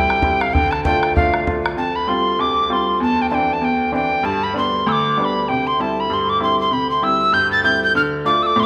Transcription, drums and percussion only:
0.10 bodhran medium
0.22 bodhran medium
0.41 bodhran medium
0.55 bodhran medium
0.65 bodhran soft
0.72 bodhran medium
0.85 bodhran medium
1.03 bodhran medium
1.17 bodhran medium
1.34 bodhran medium
1.47 bodhran medium
1.66 bodhran medium

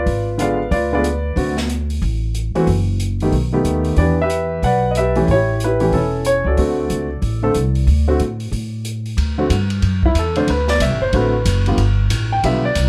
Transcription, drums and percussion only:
0.06 kick soft
0.06 open hi-hat soft
0.39 closed hi-hat soft
0.71 kick soft
0.71 open hi-hat soft
1.04 closed hi-hat soft
1.36 kick soft
1.36 open hi-hat soft
1.57 snare soft
1.70 closed hi-hat medium
1.90 open hi-hat soft
2.02 kick soft
2.02 open hi-hat soft
2.35 closed hi-hat soft
2.55 open hi-hat soft
2.67 kick soft
2.67 open hi-hat soft
3.00 closed hi-hat medium
3.20 open hi-hat soft
3.32 kick soft
3.32 open hi-hat soft
3.65 closed hi-hat soft
3.84 open hi-hat soft
3.96 kick soft
3.96 open hi-hat soft
4.30 closed hi-hat medium
4.63 kick soft
4.63 open hi-hat soft
4.95 closed hi-hat soft
5.15 open hi-hat soft
5.28 kick soft
5.28 open hi-hat soft
5.60 closed hi-hat soft
5.80 open hi-hat soft
5.92 kick soft
5.92 open hi-hat soft
6.25 closed hi-hat soft
6.57 kick soft
6.57 open hi-hat soft
6.90 closed hi-hat medium
7.22 kick soft
7.22 open hi-hat soft
7.54 closed hi-hat soft
7.75 open hi-hat soft
7.87 kick soft
7.87 open hi-hat soft
8.20 closed hi-hat medium
8.40 open hi-hat soft
8.52 kick soft
8.52 open hi-hat soft
8.85 closed hi-hat soft
9.06 open hi-hat soft
9.17 kick soft
9.17 ride medium
9.50 kick soft
9.50 hi-hat pedal medium
9.50 ride medium
9.70 ride soft
9.82 kick soft
9.82 ride soft
10.03 kick soft
10.15 kick soft
10.15 hi-hat pedal soft
10.15 ride medium
10.35 ride soft
10.48 kick soft
10.48 ride medium
10.68 snare soft
10.80 kick soft
10.80 hi-hat pedal medium
10.80 ride medium
11.13 kick soft
11.13 ride soft
11.45 kick soft
11.45 hi-hat pedal medium
11.45 ride medium
11.66 ride soft
11.78 kick soft
11.78 ride soft
12.10 kick soft
12.10 hi-hat pedal medium
12.10 ride medium
12.43 kick soft
12.43 ride medium
12.75 kick soft
12.75 hi-hat pedal medium
12.75 ride medium

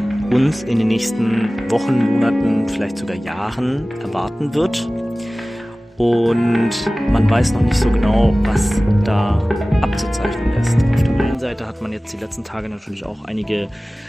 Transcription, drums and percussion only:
0.10 finger snap soft
0.32 finger snap soft
0.35 finger snap soft
0.39 finger snap soft
0.42 finger snap soft
0.46 finger snap soft
0.49 finger snap soft
0.53 finger snap soft
1.27 finger snap soft
1.30 finger snap soft
1.34 finger snap soft
1.37 finger snap soft
1.41 finger snap soft
1.44 finger snap medium
1.58 finger snap medium
2.01 finger snap soft
2.22 finger snap soft
3.27 finger snap medium
3.48 finger snap soft
3.91 finger snap soft
5.39 finger snap soft
5.60 finger snap soft
6.13 cross-stick medium
6.23 cross-stick soft
6.26 cross-stick soft
6.28 cross-stick soft
6.31 cross-stick soft
6.44 cross-stick soft
6.47 cross-stick soft
6.50 cross-stick soft
6.52 finger snap medium
6.52 cross-stick soft
6.55 cross-stick medium
6.57 cross-stick medium
6.60 cross-stick medium
6.63 cross-stick medium
6.63 closed hi-hat soft
6.86 cross-stick loud
6.86 closed hi-hat medium
6.97 finger snap medium
7.08 closed hi-hat medium
7.29 finger snap medium
7.29 closed hi-hat medium
7.39 kick loud
7.50 closed hi-hat medium
7.61 kick loud
7.71 finger snap medium
7.82 cross-stick loud
7.92 closed hi-hat soft
8.03 finger snap medium
8.13 closed hi-hat medium
8.13 cowbell medium
8.17 closed hi-hat soft
8.20 kick loud
8.20 closed hi-hat soft
8.34 closed hi-hat soft
8.37 closed hi-hat soft
8.40 closed hi-hat soft
8.42 finger snap medium
8.42 closed hi-hat soft
8.55 kick loud
8.55 cross-stick loud
8.55 closed hi-hat medium
8.71 finger snap medium
8.77 closed hi-hat soft
8.80 closed hi-hat soft
8.84 closed hi-hat soft
8.87 closed hi-hat soft
8.91 closed hi-hat soft
8.94 closed hi-hat soft
8.98 closed hi-hat medium
9.19 cowbell medium
9.29 closed hi-hat medium
9.40 closed hi-hat medium
9.51 cross-stick loud
9.61 closed hi-hat soft
9.61 cowbell medium
9.72 kick loud
9.82 closed hi-hat medium
9.93 finger snap medium
10.04 closed hi-hat soft
10.25 finger snap medium
10.25 cross-stick loud
10.25 closed hi-hat medium
10.30 closed hi-hat medium
10.35 closed hi-hat soft
10.40 closed hi-hat soft
10.46 closed hi-hat medium
10.49 closed hi-hat soft
10.53 closed hi-hat soft
10.56 closed hi-hat soft
10.60 closed hi-hat soft
10.63 finger snap medium
10.63 closed hi-hat soft
10.67 closed hi-hat medium
10.78 kick loud
10.88 closed hi-hat medium
10.93 finger snap medium
10.99 kick loud
11.09 closed hi-hat medium
11.20 cross-stick loud
11.30 closed hi-hat soft

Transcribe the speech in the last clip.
uns in den nächsten Wochen, Monaten, vielleicht sogar Jahren erwarten wird. Und man weiß noch nicht so genau, was da abzuzeichnen ist. Auf der einen Seite hat man jetzt die letzten Tage natürlich auch einige